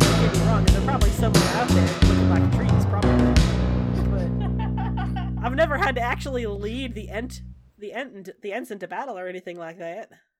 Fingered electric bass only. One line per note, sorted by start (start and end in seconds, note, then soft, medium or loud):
0.00 0.26 A1 medium
0.35 0.62 A1 medium
0.68 0.95 B1 loud
1.18 1.46 B1 medium
1.69 1.83 F#2 medium
2.02 2.43 F#2 medium
2.53 2.80 B1 medium
3.03 3.30 B2 medium
3.37 7.50 B1 medium